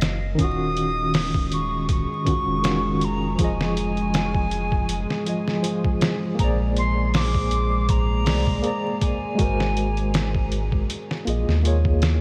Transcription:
0.00 0.36 F#1 loud
0.00 snare loud
0.00 closed hi-hat medium
0.35 2.06 D#1 medium
0.35 2.21 D#3 loud
0.35 2.22 C#4 medium
0.35 kick loud
0.35 closed hi-hat medium
0.40 12.21 G#3 medium
0.40 2.24 F4 medium
0.40 12.21 G#4 medium
0.40 1.48 D#6 loud
0.44 2.25 F#4 loud
0.77 closed hi-hat medium
1.14 snare loud
1.14 open hi-hat medium
1.34 kick medium
1.52 1.87 C#6 loud
1.52 closed hi-hat medium
1.89 3.06 C#6 loud
1.89 kick loud
1.89 closed hi-hat medium
2.25 2.59 D#3 medium
2.25 2.60 C#4 medium
2.25 2.61 F4 medium
2.25 kick loud
2.25 closed hi-hat medium
2.29 2.61 F#4 medium
2.47 3.36 F1 medium
2.62 3.34 D#3 medium
2.62 3.35 C#4 medium
2.62 3.36 F4 medium
2.62 snare loud
2.62 closed hi-hat medium
2.67 3.37 F#4 medium
3.01 3.40 A#5 loud
3.01 closed hi-hat medium
3.35 5.06 F1 loud
3.35 5.21 F3 loud
3.35 5.22 F4 medium
3.35 kick loud
3.35 closed hi-hat medium
3.41 5.24 G#4 medium
3.41 5.25 D#5 loud
3.41 5.61 G#5 loud
3.61 snare medium
3.77 closed hi-hat medium
3.97 closed hi-hat soft
4.14 snare loud
4.14 closed hi-hat medium
4.34 kick medium
4.51 closed hi-hat medium
4.72 kick medium
4.89 closed hi-hat loud
5.10 snare soft
5.25 5.59 F3 medium
5.25 5.60 F4 medium
5.25 5.61 G#4 medium
5.25 closed hi-hat medium
5.29 5.62 D#5 medium
5.48 snare soft
5.63 6.34 F3 medium
5.63 6.35 F4 medium
5.63 6.36 G#4 medium
5.63 closed hi-hat medium
5.67 6.37 C5 medium
5.85 kick medium
6.01 snare loud
6.01 closed hi-hat medium
6.35 8.20 A#3 loud
6.35 8.22 G#4 medium
6.39 8.29 A#1 loud
6.39 8.24 C5 loud
6.39 6.48 A#5 loud
6.39 kick loud
6.39 closed hi-hat medium
6.44 8.25 D5 loud
6.76 7.12 C6 loud
6.76 closed hi-hat medium
7.14 7.91 D6 loud
7.14 snare loud
7.14 open hi-hat medium
7.35 kick medium
7.51 closed hi-hat medium
7.89 8.64 A#5 loud
7.89 kick loud
7.89 closed hi-hat medium
8.25 8.60 C2 loud
8.25 8.59 A#3 medium
8.25 8.60 G#4 medium
8.25 8.61 C5 medium
8.25 snare loud
8.25 open hi-hat medium
8.29 8.61 D5 medium
8.47 kick medium
8.62 9.34 A#3 medium
8.62 9.35 G#4 medium
8.62 9.36 C5 medium
8.62 9.04 A#5 loud
8.62 closed hi-hat medium
8.67 9.37 D5 medium
9.01 10.52 G#5 loud
9.01 kick loud
9.01 closed hi-hat medium
9.35 10.86 G#1 loud
9.35 10.85 G#3 loud
9.35 10.87 F#4 medium
9.35 kick loud
9.35 closed hi-hat medium
9.41 10.88 A#4 medium
9.41 10.90 C5 loud
9.60 snare medium
9.77 closed hi-hat medium
9.97 closed hi-hat soft
10.14 snare loud
10.14 closed hi-hat medium
10.35 kick medium
10.52 closed hi-hat medium
10.72 kick medium
10.90 closed hi-hat medium
11.11 snare soft
11.25 11.45 A#1 medium
11.25 11.59 A#3 medium
11.25 11.60 F4 medium
11.25 11.61 G#4 medium
11.25 closed hi-hat medium
11.30 11.62 D#5 medium
11.48 12.19 D#2 loud
11.48 snare soft
11.63 12.21 A#3 medium
11.63 12.21 F4 medium
11.63 12.21 G#4 medium
11.63 closed hi-hat medium
11.67 12.21 C#5 medium
11.85 kick medium
12.02 snare loud
12.02 closed hi-hat medium

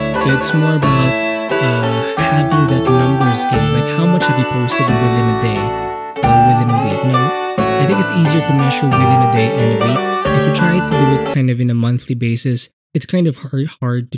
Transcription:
0.00 0.42 D2 medium
0.00 0.13 D3 medium
0.00 0.13 E4 medium
0.00 0.13 C#5 medium
0.14 0.68 D4 soft
0.14 0.21 D4 medium
0.14 0.69 G4 soft
0.14 0.69 B4 medium
0.14 0.21 B4 medium
0.21 0.28 E4 medium
0.21 0.28 C#5 medium
0.28 0.41 D4 medium
0.28 0.40 B4 medium
0.41 0.48 E4 medium
0.41 0.48 C#5 medium
0.49 0.81 D4 medium
0.49 0.82 B4 medium
0.82 1.06 A1 loud
0.82 1.48 A3 medium
0.82 1.46 E4 medium
0.82 1.46 C#5 loud
1.49 1.81 E4 medium
1.49 2.04 G4 soft
1.49 2.04 A4 soft
1.49 1.82 B4 loud
1.49 2.05 C#5 medium
1.82 2.14 C#4 medium
1.82 2.15 A4 medium
2.16 3.12 E2 medium
2.16 2.83 E3 medium
2.16 2.48 C#4 medium
2.16 2.49 G4 medium
2.51 2.67 A3 medium
2.51 2.67 F#4 medium
2.68 2.84 C#4 medium
2.68 2.84 A4 medium
2.85 3.16 C#4 medium
2.85 3.39 G4 medium
2.85 3.17 G4 medium
2.85 3.39 A4 soft
2.85 3.40 C#5 medium
3.19 3.50 B3 medium
3.19 3.53 G4 medium
3.53 3.77 D2 medium
3.53 4.18 D3 medium
3.53 4.16 D4 medium
3.53 4.17 A4 loud
4.19 4.67 D4 medium
4.19 4.74 D4 soft
4.19 4.74 F#4 soft
4.19 4.74 A4 soft
4.19 4.71 B4 loud
4.71 4.87 E4 medium
4.71 4.87 C#5 loud
4.88 5.83 A1 medium
4.88 5.53 A3 medium
4.88 5.85 F#4 medium
4.88 5.85 D5 medium
5.55 6.09 D4 soft
5.55 6.09 F#4 soft
5.55 6.10 A4 soft
6.16 6.22 C#4 medium
6.16 6.23 A4 medium
6.23 6.46 D2 loud
6.23 6.88 D3 medium
6.23 6.66 D4 medium
6.23 6.68 G4 loud
6.69 7.10 C#4 medium
6.69 7.14 A4 medium
6.90 7.44 D4 soft
6.90 7.44 F#4 soft
6.90 7.44 A4 soft
7.13 7.54 F#4 medium
7.13 7.55 D5 loud
7.58 8.51 A1 medium
7.58 8.23 A3 medium
7.58 7.89 F#4 medium
7.58 7.91 C#5 medium
7.91 8.22 D4 medium
7.91 8.26 B4 medium
8.25 8.78 D4 soft
8.25 8.56 D4 medium
8.25 8.56 A4 medium
8.25 8.79 A4 soft
8.25 8.78 F#5 soft
8.58 8.89 B3 medium
8.58 8.91 G4 medium
8.91 9.15 G1 medium
8.91 9.56 G3 medium
8.91 9.33 A#3 medium
8.91 9.33 G4 loud
9.35 9.77 C#4 medium
9.35 9.77 A4 medium
9.58 10.12 G3 soft
9.58 10.12 D4 medium
9.58 10.12 A#4 medium
9.79 9.86 F#4 medium
9.79 9.88 D5 loud
9.87 9.93 G4 medium
9.87 9.95 E5 medium
9.94 10.23 F#4 medium
9.94 10.24 D5 medium
10.23 11.19 D2 loud
10.23 10.90 D3 medium
10.23 10.55 G4 medium
10.23 10.58 C#5 medium
10.57 10.89 D4 medium
10.57 10.89 B4 medium
10.91 11.34 A#3 soft
10.91 11.23 D4 medium
10.91 11.34 D4 soft
10.91 11.34 G4 soft
10.91 11.24 A4 medium
11.25 11.34 C#4 medium
11.25 11.34 A4 medium

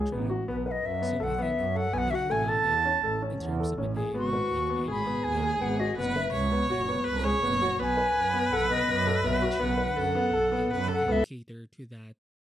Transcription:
0.12 0.45 A1 medium
0.12 0.24 B3 medium
0.30 0.42 F#4 medium
0.48 0.81 B1 medium
0.48 0.60 B3 medium
0.48 0.56 B4 medium
0.66 0.90 B4 medium
0.66 0.72 F#5 medium
0.71 0.87 D#5 medium
0.84 1.18 F#2 loud
0.84 1.25 E5 medium
1.02 1.14 B3 medium
1.20 1.54 B1 medium
1.20 1.32 A4 medium
1.20 1.44 F#5 medium
1.39 1.63 B3 medium
1.39 1.78 E5 loud
1.56 1.90 F#2 loud
1.75 1.87 A4 medium
1.75 1.95 F#5 loud
1.93 2.27 B1 loud
1.93 2.05 B3 medium
1.93 1.99 G#5 loud
1.98 2.12 F#5 loud
2.11 2.24 F#4 medium
2.11 2.16 E5 loud
2.15 2.33 F#5 loud
2.30 2.63 A1 medium
2.30 2.42 A3 medium
2.30 2.50 G#5 loud
2.48 2.73 A4 medium
2.48 3.22 A5 loud
2.66 3.00 E2 medium
2.85 2.97 C#4 medium
3.02 3.37 A1 medium
3.02 3.16 A4 medium
3.22 3.47 C#4 medium
3.40 3.74 E2 loud
3.60 3.72 A4 medium
3.78 4.12 A1 medium
3.78 3.90 C#4 medium
3.97 4.09 G#4 medium
4.14 4.49 G#1 medium
4.14 4.27 B3 medium
4.14 4.84 F#4 medium
4.14 4.86 C#6 loud
4.33 4.58 B4 medium
4.51 4.85 D#2 medium
4.70 4.82 B3 medium
4.87 5.21 G#1 medium
4.87 5.00 G#4 medium
4.87 5.94 G#4 loud
4.87 5.25 B5 loud
5.06 5.30 B3 medium
5.24 5.58 D#2 loud
5.24 5.64 G#5 medium
5.43 5.55 G#4 medium
5.59 5.94 G#1 medium
5.59 5.73 B3 medium
5.59 5.81 F#5 medium
5.80 5.92 F#4 medium
5.80 5.97 D#5 medium
5.97 6.30 F#1 medium
5.97 6.10 B3 medium
5.97 6.31 B4 loud
5.97 6.18 F#5 medium
6.16 6.40 B4 medium
6.16 6.52 E5 medium
6.33 6.67 C#2 loud
6.33 7.06 C#5 loud
6.52 6.64 B3 medium
6.70 7.03 F#1 medium
6.70 6.82 F#4 medium
6.88 7.12 B3 medium
7.04 7.40 C#2 loud
7.04 7.25 B4 loud
7.24 7.36 G#4 medium
7.24 7.81 C#5 loud
7.42 7.76 F#1 loud
7.42 7.55 B3 medium
7.61 7.73 F#4 medium
7.79 8.12 B1 loud
7.79 7.92 B3 medium
7.79 9.98 B4 loud
7.79 8.54 G#5 loud
7.97 8.21 B4 medium
8.14 8.48 F#2 loud
8.34 8.46 B3 medium
8.51 8.85 B1 loud
8.51 8.64 A4 medium
8.51 8.70 F#5 loud
8.70 8.94 B3 medium
8.70 9.21 D#5 medium
8.87 9.21 F#2 loud
9.07 9.19 A4 medium
9.23 9.57 B1 loud
9.23 9.36 B3 medium
9.23 9.62 E5 medium
9.42 9.54 F#4 medium
9.60 9.94 B1 loud
9.60 9.72 B3 medium
9.60 10.90 F#5 loud
9.78 10.02 B4 medium
9.95 10.30 F#2 loud
9.95 10.72 A4 loud
10.15 10.28 B3 medium
10.33 10.67 B1 medium
10.33 10.46 A4 medium
10.52 10.77 B3 medium
10.70 11.05 F#2 loud
10.70 10.90 B4 loud
10.88 11.07 A4 medium
10.88 11.02 A4 medium
10.88 11.14 F#5 loud
11.08 11.24 C#2 loud
11.08 11.21 B3 medium
11.08 11.24 A4 medium
11.12 11.24 E5 medium

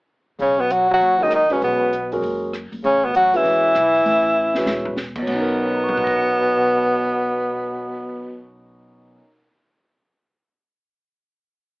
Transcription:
0.39 0.97 B1 medium
0.39 0.61 C#3 medium
0.39 0.62 C#4 medium
0.39 open hi-hat soft
0.60 0.72 B2 medium
0.60 0.74 B3 medium
0.70 0.90 F#3 medium
0.70 0.91 F#4 medium
0.70 closed hi-hat soft
0.91 1.22 F#3 medium
0.91 1.25 F#4 medium
1.01 1.47 F#1 medium
1.01 open hi-hat soft
1.20 1.31 D#3 medium
1.20 1.30 G#3 medium
1.20 1.30 C#4 soft
1.20 1.33 D#4 medium
1.20 1.31 F#4 soft
1.20 1.31 A#4 medium
1.31 1.53 D#3 medium
1.31 cross-stick medium
1.31 closed hi-hat soft
1.36 1.54 D#4 medium
1.50 1.62 C#3 medium
1.50 1.90 G#3 medium
1.50 1.90 C#4 soft
1.50 1.63 C#4 medium
1.50 1.90 F#4 soft
1.50 1.90 B4 medium
1.50 muted upright bass stroke soft
1.50 open hi-hat soft
1.62 2.20 B1 medium
1.62 2.19 B2 medium
1.62 2.20 B3 medium
1.62 open hi-hat soft
1.93 closed hi-hat soft
2.12 2.51 G#3 medium
2.12 2.51 C#4 soft
2.12 2.52 F#4 medium
2.12 2.52 A#4 medium
2.12 open hi-hat soft
2.22 2.68 F#1 medium
2.22 open hi-hat soft
2.53 cross-stick medium
2.53 closed hi-hat soft
2.72 2.83 F#1 medium
2.72 open hi-hat soft
2.84 3.42 A1 medium
2.84 3.06 C#3 medium
2.84 3.06 C#4 medium
2.84 open hi-hat soft
3.05 3.14 B2 medium
3.05 3.15 B3 medium
3.15 3.36 F#3 medium
3.15 3.38 F#4 loud
3.15 closed hi-hat soft
3.33 4.98 E3 medium
3.33 3.73 G#3 soft
3.33 3.73 C#4 medium
3.33 4.99 E4 medium
3.33 3.73 F#4 soft
3.33 3.73 B4 medium
3.33 open hi-hat soft
3.44 3.73 E2 medium
3.44 open hi-hat soft
3.75 4.03 B1 medium
3.75 cross-stick medium
3.75 closed hi-hat soft
3.95 open hi-hat soft
4.05 4.63 A1 medium
4.05 open hi-hat soft
4.55 4.95 G#3 soft
4.55 4.96 C#4 soft
4.55 4.96 F#4 soft
4.55 4.96 B4 medium
4.55 snare soft
4.66 5.12 E1 medium
4.66 snare medium
4.85 floor tom medium
4.97 snare soft
5.15 5.26 A#1 medium
5.15 9.16 B2 medium
5.15 kick medium
5.15 crash medium
5.22 9.19 F#3 medium
5.27 9.17 B1 medium
5.27 8.48 B2 medium
5.27 8.48 B3 medium
5.27 9.22 C#4 soft
5.27 kick soft
5.27 crash medium
5.35 9.25 D#4 medium
5.41 9.28 A#4 medium
5.59 9.18 C#5 soft
5.66 9.22 F#5 soft
5.75 9.26 A#5 soft
5.84 9.31 C#6 soft
5.89 mid tom soft
5.94 9.36 F#6 soft
5.94 floor tom medium
6.04 9.41 A#6 soft
6.04 kick medium
6.16 9.47 C#7 soft

